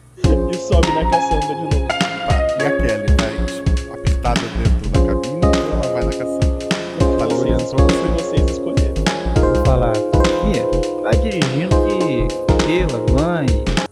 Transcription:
0.24 analog synth bass A#1, fm electric piano C#4 F4 G#4 C5, kick, closed hi-hat
0.53 closed hi-hat
0.72 analog synth bass C#2, kick, closed hi-hat
0.83 analog synth bass A#1, grand piano A#5, snare, clap, closed hi-hat
1.02 analog synth bass A#1
1.12 grand piano G#5, closed hi-hat
1.31 analog synth bass G#1, closed hi-hat
1.42 closed hi-hat
1.71 kick, closed hi-hat
1.90 grand piano F5, closed hi-hat
2.01 snare, clap, closed hi-hat
2.30 grand piano D#5, kick, closed hi-hat
2.49 closed hi-hat
2.58 fm electric piano C#4 F4 G#4 C#5, grand piano C#5, closed hi-hat
2.79 analog synth bass A#1
2.89 closed hi-hat
3.08 analog synth bass C#2, kick, closed hi-hat
3.19 analog synth bass A#1, snare, clap, closed hi-hat
3.38 analog synth bass A#1
3.48 closed hi-hat
3.66 analog synth bass A#1, kick, closed hi-hat
3.77 closed hi-hat
4.07 analog synth bass G#1, kick, closed hi-hat
4.25 analog synth bass G#1, closed hi-hat
4.36 snare, clap, closed hi-hat
4.55 analog synth bass A#1
4.65 analog synth bass A#1, kick, closed hi-hat
4.84 analog synth bass F1, closed hi-hat
4.94 analog synth bass A#1, fm electric piano C#4 F4 G#4 C5, kick, closed hi-hat
5.24 closed hi-hat
5.42 analog synth bass C#2, fm electric piano C#4 F4 G#4 D#5, kick, closed hi-hat
5.53 analog synth bass A#1, snare, clap, closed hi-hat
5.72 analog synth bass A#1
5.83 closed hi-hat
6.02 analog synth bass G#1, closed hi-hat
6.12 closed hi-hat
6.42 kick, closed hi-hat
6.60 closed hi-hat
6.71 snare, clap, closed hi-hat
7.00 fm electric piano C#4 F4 G#4 C5, kick, closed hi-hat
7.19 closed hi-hat
7.30 fm electric piano C#4 F4 G#4 A#4, closed hi-hat
7.49 analog synth bass A#1
7.59 closed hi-hat
7.77 analog synth bass C#2, fm electric piano C#4 F4 G#4 C#5, kick, closed hi-hat
7.89 analog synth bass A#1, snare, clap, closed hi-hat
8.08 analog synth bass A#1
8.18 closed hi-hat
8.37 analog synth bass A#1, kick, closed hi-hat
8.48 closed hi-hat
8.77 analog synth bass G#1, kick, closed hi-hat
8.96 analog synth bass G#1, closed hi-hat
9.06 fm electric piano G#5, snare, clap, closed hi-hat
9.25 analog synth bass A#1
9.35 analog synth bass F1, fm electric piano D#4 F4 G#4 A#4 F5, kick, closed hi-hat
9.43 fm electric piano C5
9.55 analog synth bass C2, closed hi-hat
9.65 analog synth bass F1, kick, closed hi-hat
9.95 closed hi-hat
10.13 analog synth bass A#1, fm electric piano D#4 F4 G#4 B4, kick, closed hi-hat
10.20 fm electric piano C5
10.24 analog synth bass G#1, snare, clap, closed hi-hat
10.43 analog synth bass G#1
10.54 closed hi-hat
10.72 analog synth bass F1, closed hi-hat
10.83 closed hi-hat
11.13 kick, closed hi-hat
11.31 closed hi-hat
11.42 snare, clap, closed hi-hat
11.71 fm electric piano D#4 F4 G#4 C5, kick, closed hi-hat
11.90 closed hi-hat
12.00 fm electric piano D#4 F4 G#4 C5, closed hi-hat
12.20 analog synth bass F1
12.30 closed hi-hat
12.48 analog synth bass A#1, fm electric piano D#4 F4 G#4 A#4, kick, snare, closed hi-hat
12.59 analog synth bass G#1, snare, clap, closed hi-hat
12.79 analog synth bass G#1
12.89 closed hi-hat
13.08 analog synth bass G#1, kick, closed hi-hat
13.18 closed hi-hat
13.48 analog synth bass F1, kick, closed hi-hat
13.66 analog synth bass F1, snare, closed hi-hat
13.77 fm electric piano C5 G#5, snare, clap, closed hi-hat

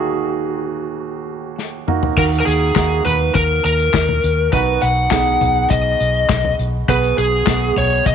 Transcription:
Already playing: grand piano D#2 D#3 A#3 D#4 F#4 G#4, lead electric guitar F#4
1.59 snare
1.88 grand piano A#3 D#4 F#4, mid tom
2.03 floor tom
2.17 fingered electric bass D#2, grand piano D#3 A#3 D#4 F#4, lead electric guitar A#4, kick, crash
2.32 closed hi-hat
2.40 lead electric guitar A#4
2.46 fingered electric bass D#2, lead electric guitar G#4, closed hi-hat
2.75 fingered electric bass D#2, grand piano A#3 D#4 F#4, kick, snare, clap, closed hi-hat
3.05 fingered electric bass D#2, lead electric guitar B4, closed hi-hat, floor tom
3.35 fingered electric bass D#2, lead electric guitar A#4, kick, closed hi-hat
3.64 fingered electric bass D#2, lead electric guitar A#4, closed hi-hat
3.79 closed hi-hat
3.93 fingered electric bass D#2, kick, snare, clap, closed hi-hat
4.09 floor tom
4.23 fingered electric bass D#2, closed hi-hat
4.53 fingered electric bass B1, grand piano B2 B3 D#4 F#4, lead electric guitar B4, kick, closed hi-hat
4.82 fingered electric bass B1, lead electric guitar F#5, closed hi-hat
5.11 fingered electric bass B1, grand piano B3 D#4 G#4, kick, snare, clap, closed hi-hat
5.41 fingered electric bass B1, closed hi-hat, floor tom
5.70 fingered electric bass B1, lead electric guitar D#5, kick, closed hi-hat
6.00 fingered electric bass B1, closed hi-hat
6.29 fingered electric bass B1, kick, snare, clap, closed hi-hat
6.45 floor tom
6.59 fingered electric bass B1, closed hi-hat
6.88 fingered electric bass B1, grand piano B2 B3 F#4 G#4, lead electric guitar B4, kick, closed hi-hat
7.03 closed hi-hat
7.18 fingered electric bass B1, lead electric guitar G#4, closed hi-hat
7.46 fingered electric bass B1, grand piano B3 F#4 G#4, kick, snare, clap, closed hi-hat, tambourine
7.76 fingered electric bass B1, lead electric guitar C#5, closed hi-hat, floor tom
8.06 fingered electric bass B1, lead electric guitar D#5, kick, closed hi-hat

